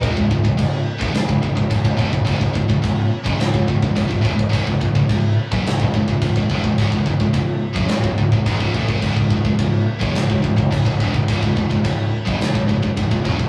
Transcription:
<<
  \new Staff \with { instrumentName = "Distorted electric guitar" } { \clef bass \time 4/4 \key cis \minor \tempo 4 = 107 <cis, gis,>16 <cis, gis,>16 <cis, gis,>16 <cis, gis,>16 <cis, gis,>8 r16 <fis, cis>16 <cis, gis,>16 <cis, gis,>16 <cis, gis,>16 <cis, gis,>16 <cis, gis,>16 <cis, gis,>16 <e, b,>16 <cis, gis,>16 | <cis, gis,>16 <cis, gis,>16 <cis, gis,>16 <cis, gis,>16 <cis, gis,>8 r16 <fis, cis>16 <cis, gis,>16 <cis, gis,>16 <cis, gis,>16 <cis, gis,>16 <cis, gis,>16 <cis, gis,>16 <e, b,>16 <cis, gis,>16 | <cis, gis,>16 <cis, gis,>16 <cis, gis,>16 <cis, gis,>16 <cis, gis,>8 r16 <fis, cis>16 <cis, gis,>16 <cis, gis,>16 <cis, gis,>16 <cis, gis,>16 <cis, gis,>16 <cis, gis,>16 <e, b,>16 <cis, gis,>16 | <cis, gis,>16 <cis, gis,>16 <cis, gis,>16 <cis, gis,>16 <cis, gis,>8 r16 <fis, cis>16 <cis, gis,>16 <cis, gis,>16 <cis, gis,>16 <cis, gis,>16 <b, fis>16 <cis, gis,>16 <a, e>16 <gis, dis>16 |
<cis, gis,>16 <cis, gis,>16 <cis, gis,>16 <cis, gis,>16 <cis, gis,>8 r16 <fis, cis>16 <cis, gis,>16 <cis, gis,>16 <cis, gis,>16 <cis, gis,>16 <cis, gis,>16 <cis, gis,>16 <e, b,>16 <cis, gis,>16 | <cis, gis,>16 <cis, gis,>16 <cis, gis,>16 <cis, gis,>16 <cis, gis,>8 r16 <fis, cis>16 <cis, gis,>16 <cis, gis,>16 <cis, gis,>16 <cis, gis,>16 <cis, gis,>16 <cis, gis,>16 <e, b,>16 <cis, gis,>16 | }
  \new Staff \with { instrumentName = "Picked electric bass" } { \clef bass \time 4/4 \key cis \minor cis,,16 cis,,16 cis,,16 cis,,16 cis,,8 r16 fis,,16 cis,,16 cis,,16 cis,,16 cis,,16 cis,,16 cis,,16 e,,16 cis,,16 | cis,,16 cis,,16 cis,,16 cis,,16 cis,,8 r16 fis,,16 cis,,16 cis,,16 cis,,16 cis,,16 cis,,16 cis,,16 e,,16 cis,,16 | cis,,16 cis,,16 cis,,16 cis,,16 cis,,8 r16 fis,,16 cis,,16 cis,,16 cis,,16 cis,,16 cis,,16 cis,,16 e,,16 cis,,16 | cis,,16 cis,,16 cis,,16 cis,,16 cis,,8 r16 fis,,16 cis,,16 cis,,16 cis,,16 cis,,16 b,,16 cis,,16 a,,16 gis,,16 |
cis,,16 cis,,16 cis,,16 cis,,16 cis,,8 r16 fis,,16 cis,,16 cis,,16 cis,,16 cis,,16 cis,,16 cis,,16 e,,16 cis,,16 | cis,,16 cis,,16 cis,,16 cis,,16 cis,,8 r16 fis,,16 cis,,16 cis,,16 cis,,16 cis,,16 cis,,16 cis,,16 e,,16 cis,,16 | }
  \new DrumStaff \with { instrumentName = "Drums" } \drummode { \time 4/4 <cymc bd>16 bd16 bd16 bd16 <cymc bd>8. bd16 <cymc sn>16 bd16 bd16 bd16 <cymc bd>16 bd16 bd16 bd16 | <cymc bd>16 bd16 bd16 bd16 <cymc bd>8. bd16 <cymc sn>16 bd16 bd16 bd16 <cymc bd>16 bd16 bd16 bd16 | <cymc bd>16 bd16 bd16 bd16 <cymc bd>8. bd16 <cymc sn>16 bd16 bd16 bd16 <cymc bd>16 bd16 bd16 bd16 | <cymc bd>16 bd16 bd16 bd16 <cymc bd>8. bd16 <cymc sn>16 bd16 bd16 bd16 <cymc bd>16 bd16 bd16 bd16 |
<cymc bd>16 bd16 bd16 bd16 <cymc bd>8. bd16 <cymc sn>16 bd16 bd16 bd16 <cymc bd>16 bd16 bd16 bd16 | <cymc bd>16 bd16 bd16 bd16 <cymc bd>8. bd16 <cymc sn>16 bd16 bd16 bd16 <cymc bd>16 bd16 bd16 bd16 | }
>>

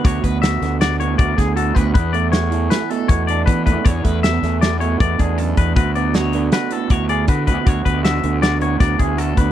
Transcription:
<<
  \new Staff \with { instrumentName = "Clean electric guitar" } { \time 5/4 \key d \lydian \tempo 4 = 158 cis''8 b'8 e''4 d''8 cis''8 d''8 gis'8 a'8 b'8 | b'8 d''8 cis''4 b'8 a'8 cis''8 d''8 b'8 b'8 | cis''8 b'8 e''4 d''8 cis''8 d''8 gis'8 a'8 b'8 | b'8 d''8 cis''4 b'8 a'8 cis''8 d''8 b'8 b'8 |
cis''8 b'8 e''4 d''8 cis''8 d''8 gis'8 a'8 b'8 | }
  \new Staff \with { instrumentName = "Clean electric guitar" } { \time 5/4 \key d \lydian << { fis'8 b8 fis'8 b8 fis'8 b8 fis'8 gis'8 fis'8 b8 | b8 a8 b8 a8 a16 b16 a8 b8 d'8 b8 a8 | b8 a8 a16 b16 a8 a16 b16 a8 b8 d'4. | fis'8 b8 fis'8 b8 fis'8 b8 fis'8 gis'8 fis'8 b8 |
fis'8 b8 fis'8 b8 fis'8 b8 fis'8 gis'8 fis'8 b8 | } \\ { <d, d>4. d4 a,4. d,4 | e,4. e4 b,4. e,4 | e,4. e4 b,4. fis,8 e,8 | d,4. d4 a,4. d,4 |
d,4. d4 a,4. d,4 | } >> }
  \new Staff \with { instrumentName = "Fingered electric bass" } { \clef bass \time 5/4 \key d \lydian d,8 d,4 d,4. d,8 d,4 d,8 | e,2 r4 e,4 e8 e,16 r16 | e,8 e,4 e,4. e,8 e,4 e,8 | d,2 r4 d,4 d8 d,16 r16 |
d,8 d,4 d,4. d,8 d,4 d,8 | }
  \new DrumStaff \with { instrumentName = "Drums" } \drummode { \time 5/4 <hh bd>8 <hh bd>8 <hh sn>8 <hh sn>8 <hh sn>8 hh8 <hh bd>8 <hh bd sn>8 hh8 <hh bd>8 | <hh bd>8 hh8 <hh sn>8 hh8 <hh sn>8 hh8 <hh bd>8 hh8 <hh bd>8 <hh bd>8 | <hh bd>8 <hh bd>8 <hh sn>8 <hh sn>8 <hh sn>8 hh8 <hh bd>8 <hh bd>8 hh8 <hh bd>8 | <hh bd>8 hh8 <hh sn>8 hh8 <hh sn>8 hh8 <hh bd>8 hh8 <hh bd>8 <hh bd>8 |
<hh bd>8 <hh bd>8 <hh sn>8 hh8 <hh sn>8 hh8 <hh bd sn>8 <hh bd>8 hh8 <hh bd>8 | }
>>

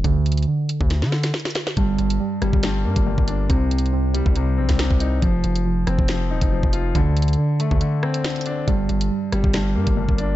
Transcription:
<<
  \new Staff \with { instrumentName = "Grand piano" } { \clef bass \time 4/4 \key g \minor \tempo 4 = 139 r1 | g,4. g8 g,8 bes8 g,8 d'8 | c4. g8 c8 c'8 c8 ees'8 | f4. c'8 f8 ees'8 f8 f'8 |
d4. a8 d8 c'8 d8 d'8 | g,4. g8 g,8 bes8 g,8 d'8 | }
  \new Staff \with { instrumentName = "Synth keys" } { \clef bass \time 4/4 \key g \minor d4 d2. | g4 g2. | c'4 c'2. | f4 f2. |
d4 d2. | g4 g2. | }
  \new Staff \with { instrumentName = "808-style bass" } { \clef bass \time 4/4 \key g \minor d,4 r8. d,8 d8. r4 | g,,8 g,,8 r8 g,,16 g,,8. g,16 g,,8 g,,8. | c,4.~ c,16 c,8. bes,,16 c,8 c,8. | f,,8 f,,4 f,,16 f,,8. ees,,16 f,,8 f,,8. |
d,4 r8. d,16 r2 | g,,8 g,,8 r8 g,,16 g,,8. g,16 g,,8 g,,8. | }
  \new DrumStaff \with { instrumentName = "Drums" } \drummode { \time 4/4 <hh bd>8 hh32 hh32 hh32 hh32 r8 hh16 bd16 <hh sn>16 sn16 sn16 <hh sn>16 <hh sn>32 hh32 <hh sn>32 hh32 <hh sn>16 sn16 | <hh bd>8 hh16 hh16 r8 <hh ss>16 bd16 <hh sn>8. <hh bd>16 r16 bd16 hh8 | \tuplet 3/2 { <hh bd>16 r16 r16 hh16 hh16 hh16 } r8 hh16 bd16 hh8. <hh bd sn>16 <hh sn>16 bd16 hh8 | <hh bd>8 hh16 hh16 r8 <hh ss>16 bd16 <hh sn>8. <hh bd>16 r16 bd16 hh8 |
<hh bd>8 hh32 hh32 hh32 hh32 r8 hh16 bd16 hh8 ss16 hh16 <hh sn>32 hh32 hh32 hh32 hh8 | <hh bd>8 hh16 hh16 r8 <hh ss>16 bd16 <hh sn>8. <hh bd>16 r16 bd16 hh8 | }
>>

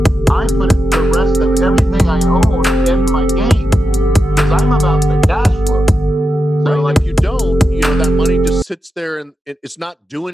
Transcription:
<<
  \new Staff \with { instrumentName = "Ambient pad" } { \time 4/4 \key f \lydian \tempo 4 = 139 << { <g' a'>1~ | <g' a'>1~ | <g' a'>1~ | <g' a'>1 |
<g' a'>1 | } \\ { <f c'>1~ | <f c'>1 | <d b>1~ | <d b>1 |
<f c'>1 | } >> }
  \new Staff \with { instrumentName = "808-style bass" } { \clef bass \time 4/4 \key f \lydian f,,8 f,,4 f,,2~ f,,8 | f,,8 f,,4 f,,2~ f,,8 | g,,8 g,,4 g,,2~ g,,8 | g,,8 g,,4 g,,8 r2 |
f,,8 f,,4 f,,2~ f,,8 | }
  \new DrumStaff \with { instrumentName = "Drums" } \drummode { \time 4/4 <hh bd>8 <hh bd>8 hh8 <hh bd>8 <hc hh>8 hh8 hh8 hh8 | <hh bd>8 <hh bd>8 hh8 <hh bd>8 <hc hh>8 hh8 hh8 hh8 | <hh bd>8 <hh bd>8 hh8 <hh bd>8 <hc hh>8 hh8 hh8 hh8 | <hh bd>8 <hh bd>8 hh8 <hh bd>8 r4 r4 |
<hh bd>8 <hh bd>8 hh8 <hh bd>8 <hc hh>8 hh8 hh8 hh8 | }
>>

